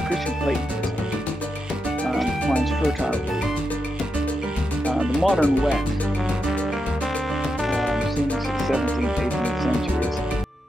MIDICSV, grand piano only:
0, 0, Header, 1, 2, 480
1, 0, Start_track
1, 0, Key_signature, -2, "minor"
1, 0, Tempo, 287219
1, 440, Time_signature, 4, 2, 24, 8
1, 17447, End_track
2, 0, Start_track
2, 0, Title_t, "Grand piano"
2, 0, Program_c, 0, 0
2, 186, Note_on_c, 0, 50, 89
2, 190, Note_on_c, 0, 62, 84
2, 197, Note_on_c, 0, 74, 87
2, 584, Note_off_c, 0, 50, 0
2, 587, Note_off_c, 0, 62, 0
2, 591, Note_off_c, 0, 74, 0
2, 675, Note_on_c, 0, 50, 98
2, 679, Note_on_c, 0, 62, 88
2, 683, Note_on_c, 0, 74, 101
2, 1070, Note_off_c, 0, 50, 0
2, 1072, Note_off_c, 0, 62, 0
2, 1074, Note_off_c, 0, 74, 0
2, 1158, Note_on_c, 0, 54, 85
2, 1160, Note_on_c, 0, 66, 82
2, 1163, Note_on_c, 0, 69, 85
2, 1551, Note_off_c, 0, 54, 0
2, 1552, Note_off_c, 0, 66, 0
2, 1554, Note_off_c, 0, 69, 0
2, 1634, Note_on_c, 0, 54, 77
2, 1643, Note_on_c, 0, 66, 86
2, 1647, Note_on_c, 0, 69, 78
2, 1832, Note_off_c, 0, 54, 0
2, 1837, Note_off_c, 0, 66, 0
2, 1839, Note_off_c, 0, 69, 0
2, 1879, Note_on_c, 0, 62, 83
2, 1881, Note_on_c, 0, 50, 91
2, 1890, Note_on_c, 0, 74, 93
2, 2271, Note_off_c, 0, 62, 0
2, 2272, Note_off_c, 0, 50, 0
2, 2278, Note_off_c, 0, 74, 0
2, 2355, Note_on_c, 0, 50, 82
2, 2363, Note_on_c, 0, 74, 86
2, 2365, Note_on_c, 0, 62, 82
2, 2749, Note_off_c, 0, 50, 0
2, 2753, Note_off_c, 0, 74, 0
2, 2754, Note_off_c, 0, 62, 0
2, 2837, Note_on_c, 0, 55, 66
2, 2842, Note_on_c, 0, 67, 71
2, 2844, Note_on_c, 0, 70, 70
2, 3033, Note_off_c, 0, 55, 0
2, 3036, Note_off_c, 0, 67, 0
2, 3037, Note_off_c, 0, 70, 0
2, 3077, Note_on_c, 0, 50, 93
2, 3086, Note_on_c, 0, 62, 98
2, 3086, Note_on_c, 0, 74, 99
2, 3470, Note_off_c, 0, 50, 0
2, 3475, Note_off_c, 0, 62, 0
2, 3475, Note_off_c, 0, 74, 0
2, 3556, Note_on_c, 0, 55, 79
2, 3560, Note_on_c, 0, 67, 73
2, 3561, Note_on_c, 0, 70, 81
2, 3949, Note_off_c, 0, 55, 0
2, 3951, Note_off_c, 0, 67, 0
2, 3952, Note_off_c, 0, 70, 0
2, 4032, Note_on_c, 0, 50, 89
2, 4038, Note_on_c, 0, 62, 99
2, 4042, Note_on_c, 0, 74, 93
2, 4426, Note_off_c, 0, 50, 0
2, 4430, Note_off_c, 0, 62, 0
2, 4432, Note_off_c, 0, 74, 0
2, 4514, Note_on_c, 0, 50, 91
2, 4524, Note_on_c, 0, 62, 100
2, 4525, Note_on_c, 0, 74, 92
2, 4908, Note_off_c, 0, 50, 0
2, 4914, Note_off_c, 0, 62, 0
2, 4914, Note_off_c, 0, 74, 0
2, 4984, Note_on_c, 0, 54, 92
2, 4993, Note_on_c, 0, 66, 88
2, 4998, Note_on_c, 0, 69, 86
2, 5381, Note_off_c, 0, 54, 0
2, 5387, Note_off_c, 0, 66, 0
2, 5390, Note_off_c, 0, 69, 0
2, 5472, Note_on_c, 0, 54, 79
2, 5480, Note_on_c, 0, 66, 77
2, 5484, Note_on_c, 0, 69, 76
2, 5669, Note_off_c, 0, 54, 0
2, 5674, Note_off_c, 0, 66, 0
2, 5677, Note_off_c, 0, 69, 0
2, 5716, Note_on_c, 0, 50, 93
2, 5722, Note_on_c, 0, 62, 95
2, 5723, Note_on_c, 0, 74, 93
2, 6109, Note_off_c, 0, 50, 0
2, 6112, Note_off_c, 0, 62, 0
2, 6113, Note_off_c, 0, 74, 0
2, 6197, Note_on_c, 0, 50, 83
2, 6200, Note_on_c, 0, 62, 83
2, 6203, Note_on_c, 0, 74, 84
2, 6589, Note_off_c, 0, 50, 0
2, 6591, Note_off_c, 0, 62, 0
2, 6593, Note_off_c, 0, 74, 0
2, 6675, Note_on_c, 0, 55, 70
2, 6682, Note_on_c, 0, 67, 72
2, 6689, Note_on_c, 0, 70, 78
2, 6871, Note_off_c, 0, 55, 0
2, 6875, Note_off_c, 0, 67, 0
2, 6879, Note_off_c, 0, 70, 0
2, 6910, Note_on_c, 0, 50, 104
2, 6917, Note_on_c, 0, 62, 100
2, 6920, Note_on_c, 0, 74, 95
2, 7305, Note_off_c, 0, 50, 0
2, 7309, Note_off_c, 0, 62, 0
2, 7311, Note_off_c, 0, 74, 0
2, 7397, Note_on_c, 0, 55, 87
2, 7400, Note_on_c, 0, 67, 79
2, 7403, Note_on_c, 0, 70, 89
2, 7789, Note_off_c, 0, 55, 0
2, 7791, Note_off_c, 0, 67, 0
2, 7793, Note_off_c, 0, 70, 0
2, 7870, Note_on_c, 0, 50, 83
2, 7872, Note_on_c, 0, 62, 81
2, 7880, Note_on_c, 0, 74, 88
2, 8265, Note_off_c, 0, 50, 0
2, 8266, Note_off_c, 0, 62, 0
2, 8271, Note_off_c, 0, 74, 0
2, 8348, Note_on_c, 0, 50, 98
2, 8352, Note_on_c, 0, 62, 100
2, 8357, Note_on_c, 0, 74, 86
2, 8744, Note_off_c, 0, 50, 0
2, 8746, Note_off_c, 0, 62, 0
2, 8750, Note_off_c, 0, 74, 0
2, 8830, Note_on_c, 0, 54, 90
2, 8834, Note_on_c, 0, 66, 89
2, 8836, Note_on_c, 0, 69, 91
2, 9225, Note_off_c, 0, 54, 0
2, 9228, Note_off_c, 0, 66, 0
2, 9229, Note_off_c, 0, 69, 0
2, 9301, Note_on_c, 0, 54, 80
2, 9308, Note_on_c, 0, 66, 84
2, 9309, Note_on_c, 0, 69, 80
2, 9503, Note_off_c, 0, 54, 0
2, 9507, Note_off_c, 0, 66, 0
2, 9508, Note_off_c, 0, 69, 0
2, 9542, Note_on_c, 0, 50, 81
2, 9548, Note_on_c, 0, 62, 99
2, 9554, Note_on_c, 0, 74, 88
2, 9940, Note_off_c, 0, 50, 0
2, 9944, Note_off_c, 0, 62, 0
2, 9947, Note_off_c, 0, 74, 0
2, 10033, Note_on_c, 0, 50, 73
2, 10035, Note_on_c, 0, 62, 82
2, 10040, Note_on_c, 0, 74, 85
2, 10427, Note_off_c, 0, 50, 0
2, 10428, Note_off_c, 0, 62, 0
2, 10431, Note_off_c, 0, 74, 0
2, 10509, Note_on_c, 0, 55, 73
2, 10516, Note_on_c, 0, 67, 71
2, 10524, Note_on_c, 0, 70, 73
2, 10708, Note_off_c, 0, 55, 0
2, 10712, Note_off_c, 0, 67, 0
2, 10717, Note_off_c, 0, 70, 0
2, 10750, Note_on_c, 0, 50, 102
2, 10752, Note_on_c, 0, 62, 93
2, 10758, Note_on_c, 0, 74, 109
2, 11146, Note_off_c, 0, 50, 0
2, 11147, Note_off_c, 0, 62, 0
2, 11150, Note_off_c, 0, 74, 0
2, 11225, Note_on_c, 0, 55, 85
2, 11230, Note_on_c, 0, 67, 79
2, 11235, Note_on_c, 0, 70, 85
2, 11622, Note_off_c, 0, 55, 0
2, 11625, Note_off_c, 0, 67, 0
2, 11628, Note_off_c, 0, 70, 0
2, 11710, Note_on_c, 0, 50, 93
2, 11714, Note_on_c, 0, 62, 95
2, 11715, Note_on_c, 0, 74, 88
2, 12106, Note_off_c, 0, 50, 0
2, 12108, Note_off_c, 0, 62, 0
2, 12108, Note_off_c, 0, 74, 0
2, 12182, Note_on_c, 0, 50, 90
2, 12187, Note_on_c, 0, 62, 96
2, 12197, Note_on_c, 0, 74, 98
2, 12581, Note_off_c, 0, 50, 0
2, 12584, Note_off_c, 0, 62, 0
2, 12589, Note_off_c, 0, 74, 0
2, 12665, Note_on_c, 0, 54, 86
2, 12670, Note_on_c, 0, 66, 87
2, 12671, Note_on_c, 0, 69, 88
2, 13062, Note_off_c, 0, 54, 0
2, 13066, Note_off_c, 0, 66, 0
2, 13066, Note_off_c, 0, 69, 0
2, 13141, Note_on_c, 0, 54, 80
2, 13150, Note_on_c, 0, 66, 83
2, 13150, Note_on_c, 0, 69, 80
2, 13344, Note_off_c, 0, 54, 0
2, 13349, Note_off_c, 0, 66, 0
2, 13349, Note_off_c, 0, 69, 0
2, 13387, Note_on_c, 0, 50, 91
2, 13393, Note_on_c, 0, 62, 90
2, 13398, Note_on_c, 0, 74, 88
2, 13784, Note_off_c, 0, 50, 0
2, 13787, Note_off_c, 0, 62, 0
2, 13790, Note_off_c, 0, 74, 0
2, 13873, Note_on_c, 0, 50, 74
2, 13874, Note_on_c, 0, 62, 75
2, 13879, Note_on_c, 0, 74, 74
2, 14267, Note_off_c, 0, 50, 0
2, 14268, Note_off_c, 0, 62, 0
2, 14271, Note_off_c, 0, 74, 0
2, 14346, Note_on_c, 0, 55, 82
2, 14351, Note_on_c, 0, 67, 79
2, 14355, Note_on_c, 0, 70, 72
2, 14547, Note_off_c, 0, 55, 0
2, 14549, Note_off_c, 0, 67, 0
2, 14552, Note_off_c, 0, 70, 0
2, 14578, Note_on_c, 0, 50, 102
2, 14586, Note_on_c, 0, 62, 112
2, 14590, Note_on_c, 0, 74, 96
2, 14979, Note_off_c, 0, 50, 0
2, 14984, Note_off_c, 0, 62, 0
2, 14986, Note_off_c, 0, 74, 0
2, 15065, Note_on_c, 0, 55, 83
2, 15070, Note_on_c, 0, 67, 80
2, 15071, Note_on_c, 0, 70, 78
2, 15463, Note_off_c, 0, 55, 0
2, 15466, Note_off_c, 0, 67, 0
2, 15467, Note_off_c, 0, 70, 0
2, 15545, Note_on_c, 0, 50, 88
2, 15550, Note_on_c, 0, 62, 83
2, 15557, Note_on_c, 0, 74, 96
2, 15944, Note_off_c, 0, 50, 0
2, 15946, Note_off_c, 0, 62, 0
2, 15950, Note_off_c, 0, 74, 0
2, 16024, Note_on_c, 0, 50, 102
2, 16031, Note_on_c, 0, 62, 96
2, 16034, Note_on_c, 0, 74, 95
2, 16423, Note_off_c, 0, 50, 0
2, 16428, Note_off_c, 0, 62, 0
2, 16429, Note_off_c, 0, 74, 0
2, 16511, Note_on_c, 0, 54, 97
2, 16516, Note_on_c, 0, 66, 90
2, 16518, Note_on_c, 0, 69, 79
2, 16908, Note_off_c, 0, 54, 0
2, 16911, Note_off_c, 0, 66, 0
2, 16912, Note_off_c, 0, 69, 0
2, 16997, Note_on_c, 0, 54, 77
2, 16999, Note_on_c, 0, 66, 75
2, 17009, Note_on_c, 0, 69, 73
2, 17194, Note_off_c, 0, 54, 0
2, 17195, Note_off_c, 0, 66, 0
2, 17201, Note_off_c, 0, 69, 0
2, 17230, Note_on_c, 0, 50, 93
2, 17235, Note_on_c, 0, 62, 90
2, 17240, Note_on_c, 0, 74, 89
2, 17447, Note_off_c, 0, 50, 0
2, 17447, Note_off_c, 0, 62, 0
2, 17447, Note_off_c, 0, 74, 0
2, 17447, End_track
0, 0, End_of_file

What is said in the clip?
Christian Platonism um, finds fertile root. Uh, the modern West, um, since the 17th, 18th centuries,